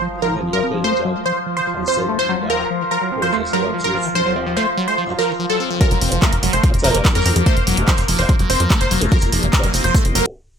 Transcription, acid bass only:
0.01 0.08 F3 medium
0.22 0.34 F3 medium
0.33 0.37 D#3 medium
0.43 0.50 F3 medium
0.53 0.63 F#3 medium
0.64 0.73 C4 medium
0.74 0.84 F3 medium
0.84 0.94 A3 loud
1.05 1.17 F#3 loud
1.15 1.25 A3 loud
1.26 1.32 F3 medium
1.46 1.58 F3 medium
1.57 1.61 D#3 medium
1.67 1.74 F3 medium
1.77 1.87 F#3 medium
1.88 1.97 C4 medium
1.98 2.08 F3 medium
2.08 2.18 A3 loud
2.29 2.41 F#3 loud
2.39 2.49 A3 loud
2.50 2.57 F3 medium
2.70 2.82 F3 medium
2.81 2.85 D#3 medium
2.91 2.98 F3 medium
3.01 3.11 F#3 medium
3.12 3.22 C4 medium
3.22 3.32 F3 medium
3.33 3.42 A3 loud
3.53 3.65 F#3 loud
3.64 3.73 A3 loud
3.74 3.81 F3 medium
3.95 4.06 F3 medium
4.05 4.09 D#3 medium
4.15 4.22 F3 medium
4.26 4.35 F#3 medium
4.36 4.46 C4 medium
4.46 4.56 F3 medium
4.57 4.66 A3 loud
4.77 4.89 F#3 loud
4.88 4.97 A3 loud
4.98 5.05 F3 medium
5.19 5.31 F3 medium
5.29 5.33 D#3 medium
5.39 5.46 F3 medium
5.50 5.60 F#3 medium
5.60 5.70 C4 medium
5.70 5.80 F3 medium
5.81 5.88 F3 medium
5.91 6.01 F#3 medium
6.01 6.11 C4 medium
6.12 6.22 F3 medium
6.22 6.32 A3 loud
6.43 6.55 F#3 loud
6.53 6.63 A3 loud
6.64 6.70 F3 medium
6.84 6.96 F3 medium
6.95 6.99 D#3 medium
7.05 7.12 F3 medium
7.15 7.25 F#3 medium
7.26 7.35 C4 medium
7.36 7.46 F3 medium
7.46 7.56 A3 loud
7.67 7.79 F#3 loud
7.77 7.87 A3 loud
7.88 7.94 F3 medium
8.08 8.20 F3 medium
8.19 8.23 D#3 medium
8.29 8.36 F3 medium
8.39 8.49 F#3 medium
8.50 8.60 C4 medium
8.60 8.70 F3 medium
8.70 8.80 A3 loud
8.91 9.03 F#3 loud
9.01 9.11 A3 loud
9.12 9.19 F3 medium
9.32 9.44 F3 medium
9.43 9.47 D#3 medium
9.53 9.60 F3 medium
9.64 9.73 F#3 medium
9.74 9.84 C4 medium
9.84 9.94 F3 medium
9.95 10.04 A3 loud
10.15 10.26 F#3 loud

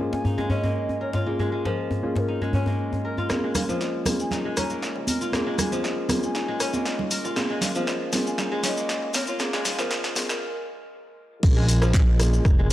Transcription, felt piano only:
0.00 1.24 A#3 medium
0.00 1.24 C#4 medium
0.00 1.24 F4 medium
0.00 1.24 G#4 medium
1.26 2.00 A#3 medium
1.26 2.00 C#4 medium
1.26 2.00 F4 medium
1.26 2.00 G#4 medium
2.03 3.27 A#3 medium
2.03 3.27 C#4 medium
2.03 3.27 F4 medium
2.03 3.27 G#4 medium
3.30 4.03 A#3 medium
3.30 4.03 C#4 medium
3.30 4.03 F4 medium
3.30 4.03 G#4 medium
4.06 5.30 A#3 medium
4.06 5.30 C#4 medium
4.06 5.30 F4 medium
4.06 5.30 G#4 loud
5.33 6.07 A#3 medium
5.33 6.07 C#4 medium
5.33 6.07 F4 medium
5.33 6.07 G#4 medium
6.09 7.34 A#3 medium
6.09 7.34 C#4 medium
6.09 7.34 F4 medium
6.09 7.34 G#4 medium
7.37 8.10 A#3 medium
7.37 8.10 C#4 medium
7.37 8.10 F4 medium
7.37 8.10 G#4 medium
8.13 9.37 A#3 medium
8.13 9.37 C#4 medium
8.13 9.37 F4 medium
8.13 9.37 G#4 loud
9.40 10.13 A#3 medium
9.40 10.13 C#4 medium
9.40 10.13 F4 medium
9.40 10.13 G#4 medium
10.16 10.42 A#3 medium
10.16 10.42 C#4 medium
10.16 10.42 F4 medium
10.16 10.42 G#4 loud
11.43 12.17 A#3 medium
11.43 12.17 C#4 medium
11.43 12.17 F4 medium
11.43 12.17 G#4 medium
12.20 12.72 A#3 medium
12.20 12.72 C#4 medium
12.20 12.72 F4 medium
12.20 12.72 G#4 loud

